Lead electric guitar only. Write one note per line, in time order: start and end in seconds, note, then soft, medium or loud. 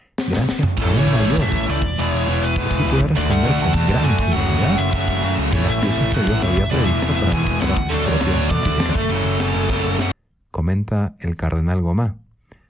0.82 0.95 A4 medium
0.97 1.25 C#5 medium
1.26 1.42 C#5 medium
1.42 1.70 E5 medium
1.71 1.99 D5 medium
2.00 2.44 C#5 medium
2.43 2.98 B4 medium
3.17 3.31 D5 medium
3.30 3.60 F#5 medium
3.61 3.73 F#5 loud
3.73 4.04 A5 loud
4.05 4.32 G#5 medium
4.33 4.80 F#5 loud
4.78 5.34 E5 loud
5.53 5.68 C#5 medium
5.70 5.97 E5 medium
5.98 6.14 E5 medium
6.14 6.44 F#5 medium
6.43 6.70 E5 medium
6.71 6.85 D5 medium
6.85 7.14 E5 medium
7.16 7.31 E5 medium
7.33 7.60 G#5 loud
7.61 7.92 F#5 medium
7.89 8.06 A4 medium
8.05 8.33 C#5 medium
8.34 8.49 C#5 medium
8.49 8.95 D5 loud
8.94 9.95 A4 medium
10.02 10.12 F#5 medium